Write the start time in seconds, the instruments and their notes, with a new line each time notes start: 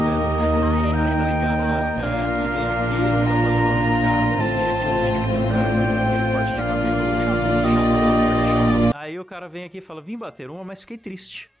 Already playing: double bass section D#2, cello section D#2, french horn section A#3 D#4, viola section A#3, violin section D#4 A#4, bassoon G4, oboe D#5, flute D#5
0.42 bassoon D#4
0.93 oboe G5, flute G5
2.03 double bass section A#1, cello section A#2, french horn section A#3 D4, bassoon D4, viola section D4, violin section F4 A#4, oboe F5, flute F5
3.26 bassoon F4, oboe A#5, flute A#5
4.40 double bass section A1, cello section A2, french horn section A3 F4, bassoon C4, viola section C4, violin section C5, oboe A5, flute A5
5.50 bassoon D4, oboe G5, flute G5
6.05 bassoon C4
6.58 double bass section A#1, cello section A#2, viola section A#3, french horn section A#3 D4, bassoon D4, violin section F4 D5, oboe F5, flute F5
7.64 bassoon G4, oboe D#5, flute D#5
8.70 bassoon F4, flute D5, oboe D5